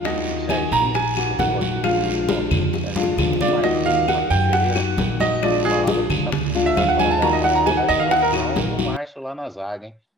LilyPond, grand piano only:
\new Staff \with { instrumentName = "Grand piano" } { \time 4/4 \key ees \minor \tempo 4 = 134 ees''4 aes''8 bes''8 aes''4 ges''4 | f''4. r2 d''8 | ees''8 f''8 ges''8 g''8 ges''4. ees''8 | d''8 aes'8 r4. r16 fes''16 f''16 ges''16 aes''16 a''16 |
bes''16 ees''16 ges''16 bes''16 aes''16 ges''16 ees''16 f''16 ges''16 bes'16 r4. | }